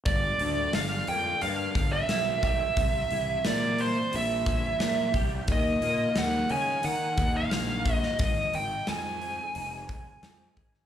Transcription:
0.06 0.31 G1 medium
0.06 1.75 G2 medium
0.06 0.74 D5 medium
0.06 kick loud
0.06 open hi-hat medium
0.39 0.66 D2 medium
0.39 2.09 D3 medium
0.39 open hi-hat soft
0.73 1.00 G1 medium
0.73 1.75 G3 medium
0.73 1.09 F5 medium
0.73 snare loud
0.73 open hi-hat medium
1.07 1.33 F2 medium
1.07 2.09 A#3 medium
1.07 1.43 G5 medium
1.07 open hi-hat medium
1.41 1.67 G2 medium
1.41 2.77 D4 medium
1.41 1.92 F5 loud
1.41 open hi-hat medium
1.75 2.01 G1 medium
1.75 2.77 G3 medium
1.75 kick medium
1.75 open hi-hat soft
1.93 2.42 E5 medium
2.09 2.60 B1 medium
2.09 2.77 A#3 medium
2.09 snare loud
2.09 open hi-hat medium
2.43 2.77 G4 medium
2.43 3.46 E5 medium
2.43 kick medium
2.43 open hi-hat medium
2.77 3.02 C2 medium
2.77 4.46 C3 medium
2.77 kick loud
2.77 open hi-hat medium
3.11 3.37 C2 medium
3.11 3.44 E3 medium
3.11 open hi-hat soft
3.44 3.96 A#2 medium
3.44 4.46 E3 medium
3.44 3.81 D5 medium
3.44 snare loud
3.44 open hi-hat medium
3.78 4.80 G3 medium
3.78 4.15 C5 medium
3.78 open hi-hat soft
4.13 4.64 A#1 medium
4.13 5.48 E4 medium
4.13 5.12 E5 medium
4.13 open hi-hat medium
4.46 5.48 E3 medium
4.46 kick medium
4.46 open hi-hat soft
4.80 5.06 A#2 medium
4.80 5.49 G3 medium
4.80 snare loud
4.80 open hi-hat medium
5.14 5.39 C2 medium
5.14 5.49 G4 medium
5.14 kick medium
5.14 open hi-hat soft
5.48 5.74 D#2 medium
5.48 6.15 D#3 medium
5.48 kick loud
5.48 open hi-hat medium
5.52 6.20 D#5 medium
5.81 6.07 A#2 medium
5.81 6.49 A#3 medium
5.81 open hi-hat soft
6.15 6.41 D#2 medium
6.15 7.17 D#3 medium
6.15 6.51 F#5 medium
6.15 snare loud
6.15 open hi-hat medium
6.49 6.76 C#3 medium
6.49 7.51 A#3 medium
6.49 6.85 G#5 medium
6.49 open hi-hat soft
6.83 7.09 D#3 medium
6.83 9.55 D#4 medium
6.83 7.37 F#5 loud
6.83 open hi-hat medium
7.17 7.43 D#2 medium
7.17 8.20 D#3 medium
7.17 kick medium
7.17 open hi-hat soft
7.37 7.95 F5 medium
7.51 8.03 A#1 medium
7.51 8.20 A#3 medium
7.51 snare loud
7.51 open hi-hat medium
7.85 8.20 F#4 medium
7.85 kick medium
7.85 open hi-hat soft
7.95 8.16 D#5 medium
8.03 snare soft
8.19 8.45 G#1 medium
8.19 9.89 G#2 medium
8.19 8.55 D#5 medium
8.19 kick loud
8.19 open hi-hat medium
8.53 8.79 G#1 medium
8.53 10.23 D#3 medium
8.53 8.89 G5 medium
8.53 open hi-hat soft
8.87 9.39 F2 medium
8.87 9.86 G#3 medium
8.87 10.53 G#5 medium
8.87 snare loud
8.87 open hi-hat medium
9.21 10.22 C4 medium
9.21 open hi-hat soft
9.55 10.06 F1 medium
9.55 10.85 D#4 medium
9.55 open hi-hat medium
9.88 10.85 G#3 medium
9.88 kick medium
9.88 open hi-hat soft
10.23 10.48 F2 medium
10.23 10.85 C4 medium
10.23 snare loud
10.23 open hi-hat medium
10.56 10.82 G#1 medium
10.56 10.85 G#4 medium
10.56 kick medium
10.56 open hi-hat soft
10.74 snare soft

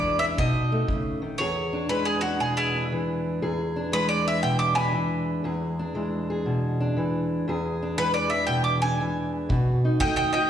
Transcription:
0.00 0.39 E2 medium
0.00 0.37 E3 medium
0.00 0.37 G#3 medium
0.00 0.20 D4 medium
0.00 0.20 D5 loud
0.19 0.37 D4 medium
0.19 0.24 E5 medium
0.38 0.87 B2 medium
0.38 1.38 D#4 medium
0.38 1.18 D#5 medium
0.38 kick medium
0.72 1.38 A3 medium
0.87 1.22 C#3 medium
0.87 kick medium
1.22 1.40 D#3 medium
1.38 3.42 E2 medium
1.38 3.42 G#4 medium
1.38 1.88 C#5 medium
1.73 2.22 D4 medium
1.89 2.92 E3 medium
1.89 3.79 G#3 medium
1.89 2.06 B4 medium
2.05 2.21 G#4 medium
2.21 2.75 D4 medium
2.21 2.39 F#4 medium
2.40 2.91 B2 medium
2.40 2.56 G#4 medium
2.57 2.83 E4 medium
2.57 2.84 G#4 medium
2.76 3.45 D4 medium
2.92 3.79 E3 medium
3.42 5.44 E2 medium
3.42 4.26 G#4 medium
3.76 4.76 D4 medium
3.92 4.92 E3 medium
3.92 5.82 G#3 medium
3.92 4.08 B4 loud
4.09 4.25 D5 medium
4.27 5.45 G#4 medium
4.27 4.42 E5 medium
4.43 4.93 B2 medium
4.43 4.59 G5 medium
4.59 4.75 D6 medium
4.75 5.47 D4 medium
4.75 5.23 G#5 medium
4.75 5.25 B5 medium
4.92 5.82 E3 medium
5.44 7.46 E2 medium
5.44 6.30 G#4 medium
5.79 6.79 D4 medium
5.94 6.95 E3 medium
5.94 7.45 G#3 medium
6.30 7.46 G#4 medium
6.45 6.96 B2 medium
6.80 7.45 D4 medium
6.97 7.45 E3 medium
7.48 9.51 E2 medium
7.48 8.30 G#4 medium
7.82 8.83 D4 medium
7.98 8.99 E3 medium
7.98 9.48 G#3 medium
7.98 8.13 B4 loud
8.14 8.30 D5 medium
8.30 9.48 G#4 medium
8.30 8.46 E5 medium
8.47 8.99 B2 medium
8.47 8.63 G5 medium
8.64 8.81 D6 medium
8.82 9.49 D4 medium
8.82 9.31 G#5 medium
9.01 9.49 E3 medium
9.49 10.00 B2 medium
9.49 10.36 F#4 medium
9.49 kick medium
9.85 10.49 D#4 medium
10.00 10.49 D#3 medium
10.00 10.49 A3 medium
10.00 10.15 D#5 medium
10.00 10.16 G5 loud
10.00 kick medium
10.16 10.31 D#5 medium
10.16 10.33 G5 medium
10.33 10.49 F#4 medium
10.33 10.49 D#5 medium
10.33 10.49 G5 medium

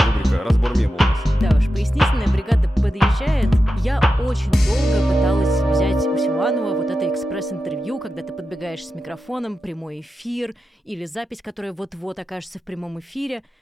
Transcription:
0.00 0.22 C2 medium
0.00 4.49 C4 medium
0.00 4.49 G4 medium
0.00 4.49 C5 medium
0.00 0.49 D5 medium
0.00 kick medium
0.25 0.37 C2 medium
0.25 open hi-hat medium
0.50 4.52 D#5 medium
0.50 kick loud
0.65 clap soft
0.75 0.87 C2 medium
0.75 open hi-hat medium
1.00 1.13 C2 loud
1.00 kick medium
1.00 clap loud
1.25 1.77 G1 medium
1.25 open hi-hat medium
1.41 high conga medium
1.51 kick loud
1.76 2.23 C2 medium
1.76 open hi-hat medium
2.01 kick medium
2.01 clap loud
2.26 2.39 C2 medium
2.26 open hi-hat medium
2.52 kick loud
2.77 2.89 C2 medium
2.77 open hi-hat medium
3.01 3.14 C2 medium
3.01 kick medium
3.01 clap loud
3.27 3.94 G1 medium
3.27 open hi-hat medium
3.43 high conga medium
3.52 kick loud
3.67 clap soft
3.78 open hi-hat medium
3.93 4.50 C2 medium
4.02 kick medium
4.02 clap loud
4.28 open hi-hat medium
4.53 6.01 C2 medium
4.53 9.12 C4 medium
4.53 9.12 D#4 medium
4.53 9.12 A#4 medium
4.53 9.12 D5 medium
4.53 kick loud
4.53 crash medium

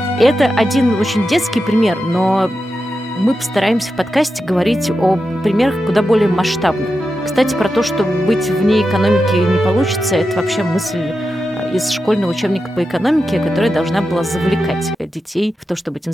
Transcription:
0.00 0.98 G2 medium
0.00 0.99 B3 medium
0.00 2.10 B4 medium
0.00 0.20 F#5 medium
0.18 1.00 G5 medium
0.99 2.15 A2 medium
0.99 2.11 E4 soft
0.99 1.09 C6 medium
1.08 1.16 D6 medium
1.14 1.23 C6 medium
1.21 1.33 D6 medium
1.31 1.42 C6 medium
1.41 1.50 D6 soft
1.48 1.59 C6 soft
1.57 1.67 D6 medium
1.65 2.14 C6 medium
2.12 3.31 B2 soft
2.12 3.29 E4 soft
2.12 3.22 B4 soft
2.12 4.11 B5 medium
3.31 4.26 B2 soft
3.31 4.27 D#4 soft
3.31 3.72 F#5 soft
3.70 4.11 E5 soft
4.09 4.48 D#5 soft
4.48 5.45 E2 medium
4.48 4.86 D4 medium
4.84 5.61 E4 medium
4.84 5.92 B4 soft
5.58 6.53 E2 medium
5.58 5.96 A4 medium
5.58 6.66 B4 soft
5.94 6.12 G4 medium
5.94 6.64 B4 soft
6.14 6.31 A4 medium
6.30 6.50 F#4 medium
6.49 6.66 G4 medium
6.64 7.57 D2 medium
6.64 7.01 F#4 medium
6.64 9.77 D5 medium
6.64 7.00 D5 soft
7.00 7.20 E4 medium
7.00 8.02 D5 soft
7.18 7.35 D4 medium
7.36 7.54 C4 medium
7.53 7.69 E4 medium
7.69 8.60 D2 medium
7.69 7.86 D4 medium
7.88 8.05 E4 medium
8.03 8.73 F#4 medium
8.03 8.71 D5 medium
8.71 9.64 G2 medium
8.71 9.08 B4 medium
9.06 9.24 C5 medium
9.06 9.75 D5 soft
9.24 9.41 B4 medium
9.41 9.76 A4 medium
9.75 10.74 A2 medium
9.75 10.15 G4 medium
9.75 10.87 E5 medium
9.75 10.12 F#5 soft
10.14 10.51 F#4 medium
10.14 10.86 F#5 soft
10.49 10.87 E4 medium
10.85 11.87 B2 medium
10.85 11.99 D#4 medium
10.85 12.59 D#5 soft
11.24 11.92 F#5 soft
12.01 13.03 B2 soft
12.01 12.43 B5 medium
12.41 12.81 F#5 soft
12.79 13.16 A5 soft
13.16 14.11 E2 medium
13.16 13.53 D4 medium
13.16 14.26 B4 medium
13.16 13.53 G5 soft
13.52 14.09 E4 medium
13.52 14.57 G5 soft
14.07 14.25 G4 medium
14.24 14.95 E2 medium
14.24 14.95 G4 medium
14.24 14.61 A4 medium
14.60 14.95 G4 medium
14.60 14.95 G5 soft

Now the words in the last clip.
И это один очень детский пример, но мы постараемся в подкасте говорить о примерах куда более масштабных. Кстати, про то, что быть вне экономики не получится, это вообще мысль а, из школьного учебника по экономике, которая должна была завлекать детей в то, чтобы этим